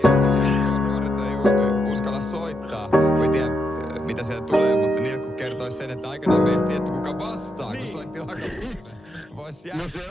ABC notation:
X:1
M:6/8
L:1/16
Q:3/8=36
K:G#m
V:1 name="Upright piano"
[G,FBc]4- [G,FBc] z [G,FBc]4- [G,FBc] z | [=G,DAc]4- [G,DAc] z [G,DAd]4- [G,DAd] z | [F,DGB]12 |]
V:2 name="Upright piano" clef=bass
[C,,C,]12 | [D,,D,]12 | G,,,12 |]